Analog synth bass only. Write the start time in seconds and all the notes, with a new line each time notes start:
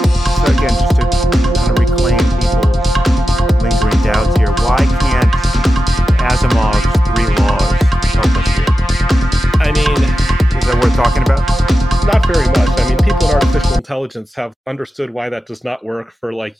0.15 F1
0.26 F1
0.36 F1
0.58 F1
0.69 F1
0.79 F1
1.01 F1
1.12 D#1
1.23 F1
1.44 F1
1.55 F1
1.66 F1
1.87 F1
1.98 F1
2.09 F1
2.31 F1
2.41 F1
2.52 F1
2.74 F1
2.84 F1
2.95 F1
3.17 F1
3.28 F1
3.38 F1
3.60 F1
3.71 F1
3.82 F1
4.03 F1
4.14 F1
4.25 F1
4.46 F1
4.57 D#1
4.68 F1
4.90 F1
5.00 F1
5.11 F1
5.33 F1
5.44 F1
5.54 F1
5.76 F1
5.87 F1
5.97 F1
6.19 F1
6.30 F1
6.41 F1
6.62 F1
6.73 F1
6.84 F1
7.05 F1
7.16 F1
7.27 F1
7.49 F1
7.59 F1
7.70 F1
7.92 F1
8.03 D#1
8.13 F1
8.35 F1
8.46 F1
8.56 F1
8.78 F1
8.89 F1
9.00 F1
9.21 F1
9.32 F1
9.43 F1
9.64 F1
9.75 F1
9.86 F1
10.08 F1
10.18 F1
10.29 F1
10.51 F1
10.62 F1
10.72 F1
10.94 F1
11.05 F1
11.15 F1
11.37 F1
11.48 D#1
11.59 F1
11.80 F1
11.91 F1
12.02 F1
12.23 F1
12.34 F1
12.45 F1
12.67 F1
12.77 F1
12.88 F1
13.10 F1
13.21 F1
13.31 D#1
13.53 F1
13.64 F1
13.74 F1